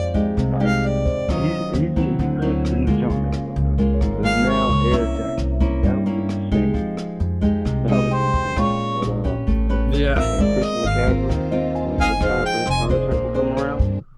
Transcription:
Already playing: upright bass F2, nylon-string guitar F3 G#3 D#4 G4, tine electric piano C5 F5, harmonica D5
0.14 nylon-string guitar G#3 D#4 G4, kick, closed hi-hat
0.37 upright bass C2, nylon-string guitar C3, kick, cross-stick, closed hi-hat
0.60 nylon-string guitar G#3 D#4 G4, harmonica F5, closed hi-hat
0.83 harmonica D5, closed hi-hat
1.05 upright bass F2, tine electric piano C5, kick, closed hi-hat
1.28 upright bass D#2, nylon-string guitar D#3 F#3 C#4 F4, harmonica D#5, kick, cross-stick, closed hi-hat
1.51 closed hi-hat
1.73 upright bass D#2, cross-stick, closed hi-hat
1.96 nylon-string guitar F#3 C4 E4, kick, closed hi-hat
2.19 upright bass D2, nylon-string guitar D3, kick, closed hi-hat
2.42 nylon-string guitar F#3 C4 E4, closed hi-hat
2.65 cross-stick, closed hi-hat
2.87 upright bass D2, nylon-string guitar G#3 A#3 F4, kick, closed hi-hat
3.10 upright bass C#2, nylon-string guitar C#3, kick, closed hi-hat
3.33 cross-stick, closed hi-hat
3.56 upright bass C#2, closed hi-hat
3.78 nylon-string guitar G#3 A#3 F4, tine electric piano A#4, kick, closed hi-hat
3.94 tine electric piano C#5
4.01 upright bass G#1, nylon-string guitar G#2, kick, cross-stick, closed hi-hat
4.23 nylon-string guitar G#3 A#3 F4, harmonica F5, closed hi-hat
4.47 harmonica C#5, closed hi-hat
4.69 upright bass C#2, kick, closed hi-hat
4.91 upright bass C2, nylon-string guitar C3 A#3 C#4 E4, harmonica E5, kick, cross-stick, closed hi-hat
5.15 tine electric piano E5, closed hi-hat
5.38 upright bass C2, cross-stick, closed hi-hat
5.60 nylon-string guitar A#3 C#4 E4, kick, closed hi-hat
5.83 upright bass G2, nylon-string guitar G3, kick, closed hi-hat
6.06 nylon-string guitar A#3 C#4 E4, closed hi-hat
6.29 cross-stick, closed hi-hat
6.52 upright bass C2, nylon-string guitar G#3 D#4 G4, kick, closed hi-hat
6.74 upright bass F2, nylon-string guitar F3, kick, closed hi-hat
6.97 cross-stick, closed hi-hat
7.20 upright bass F2, closed hi-hat
7.41 nylon-string guitar G#3 D#4 G4, kick, closed hi-hat
7.65 upright bass C2, nylon-string guitar C3, kick, cross-stick, closed hi-hat
7.88 nylon-string guitar G#3 D#4 G4, harmonica D#5, closed hi-hat
8.11 harmonica C5, tine electric piano G5, closed hi-hat
8.33 upright bass F2, kick, closed hi-hat
8.56 upright bass A#1, nylon-string guitar A#2 G#3 C#4 F4, harmonica C#5, kick, cross-stick, closed hi-hat
8.79 closed hi-hat
9.02 upright bass A#1, cross-stick, closed hi-hat
9.24 nylon-string guitar C#4 G4 B4, kick, closed hi-hat
9.47 upright bass A1, nylon-string guitar A3, kick, closed hi-hat
9.69 nylon-string guitar C#4 G4 B4, closed hi-hat
9.93 cross-stick, closed hi-hat
10.16 upright bass A1, nylon-string guitar C4 F4 A#4, harmonica E5, kick, closed hi-hat
10.39 upright bass G#1, nylon-string guitar G#3, string section A#3 F4 C5, harmonica D5, kick, closed hi-hat
10.62 harmonica D#5, cross-stick
10.84 upright bass G#1, closed hi-hat
10.88 harmonica F5
11.07 nylon-string guitar C4 F4 A#4, kick, closed hi-hat
11.29 upright bass D#2, nylon-string guitar D#3, kick, cross-stick, closed hi-hat
11.51 nylon-string guitar C4 F4 A#4, tine electric piano D#5, closed hi-hat
11.75 tine electric piano G#5, closed hi-hat
11.98 upright bass G#1, harmonica D#5 F5 G#5, kick, closed hi-hat
12.20 upright bass F1, nylon-string guitar F3 D#4 G#4 C5, string section G#3 D#5, harmonica F5, kick, cross-stick, closed hi-hat
12.43 harmonica G5, closed hi-hat
12.66 upright bass F1, tine electric piano C6, cross-stick, closed hi-hat
12.70 harmonica G#5
12.83 tine electric piano D#6
12.89 nylon-string guitar D4 G#4 C5, kick, closed hi-hat
13.11 upright bass A#1, nylon-string guitar A#3, string section C4 D4 G#4, kick, closed hi-hat
13.34 nylon-string guitar D4 G#4 C5, closed hi-hat
13.57 cross-stick, closed hi-hat
13.79 upright bass G2, kick, closed hi-hat

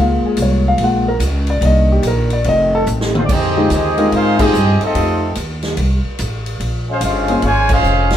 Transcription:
Already playing: upright bass C#2, grand piano G#3 A#3
0.00 grand piano F4 F5
0.24 grand piano G#4, muted upright bass stroke
0.37 upright bass C2, hi-hat pedal, ride
0.42 grand piano C#5
0.68 grand piano F5
0.78 upright bass A#1, grand piano G#3 A#3, ride
0.82 grand piano F4 F#5
1.08 grand piano A#4
1.20 upright bass C#2, hi-hat pedal, ride
1.47 grand piano D5, ride
1.61 upright bass C2, grand piano D#3 A#3 D4, ride
1.65 grand piano D#5
1.92 grand piano G4
2.03 upright bass A#1, hi-hat pedal, ride
2.07 grand piano A#4
2.30 grand piano D5, ride
2.44 upright bass F1, grand piano D#3 A3 C4, ride
2.49 grand piano D#5
2.75 grand piano A4
2.86 upright bass A1, hi-hat pedal
3.01 snare
3.15 trombone section D#3 A3 C4, trumpet section A3 D#4 F4 C5, mid tom
3.25 trumpet section D5
3.29 upright bass F2, trombone section G#3 C4 D#4, trumpet section C4 G4 G#4 D#5, kick, crash
3.56 grand piano G#3 C4 D#4 F4 G4
3.70 upright bass D#2, trombone section G#3 C4 D#4, trumpet section C4 G4 G#4 D#5, hi-hat pedal, ride
3.97 grand piano G#3 C4 D#4 F4 A#4, ride
4.12 upright bass G#2, trombone section G#3 C4 F4, trumpet section D#4 G#4 C5 F5, ride
4.38 trombone section G#3 C4 D#4, grand piano G#3 C4 D#4 F4 G#4, trumpet section C4 G4 G#4 D#5, kick, crash
4.53 upright bass G2, hi-hat pedal
4.81 trombone section A3 C4 D#4, trumpet section C4 F4 A4 D#5, muted upright bass stroke, ride
4.95 upright bass F2, grand piano A3 C4 D#4 F4 G4, ride
5.35 upright bass D#2, hi-hat pedal, ride
5.63 snare, ride
5.77 upright bass C2, ride
6.05 muted upright bass stroke
6.19 upright bass A1, hi-hat pedal, ride
6.46 ride
6.60 upright bass A#1, ride
6.89 trombone section G#3 C#4 F4, trumpet section C#4 G#4 C5 F5
7.01 upright bass G1, trombone section G#3 C#4 F4, trumpet section C#4 G#4 C5 F5, hi-hat pedal, ride
7.28 grand piano A#3 C4 C#4 F4 G#4, ride
7.42 upright bass G#1, trombone section C#3 F3 G#3, trumpet section F4 C5 C#5 G#5, ride
7.69 trombone section G#3 C#4 F4, trumpet section C#4 G#4 C5 F5, kick, crash
7.83 upright bass F1, hi-hat pedal
8.10 snare, ride

